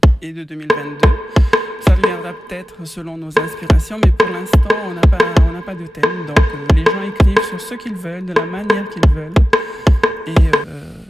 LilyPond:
\new DrumStaff \with { instrumentName = "Drums" } \drummode { \time 4/4 \tempo 4 = 90 bd4 ss8 <bd ss>8 bd16 ss8 bd16 ss4 | r4 ss8 bd8 bd16 ss8 bd16 ss8 bd16 ss16 | bd4 ss8 <bd ss>8 bd16 ss8 bd16 ss4 | r8 ss8 ss8 bd8 bd16 ss8 bd16 ss8 bd16 ss16 | }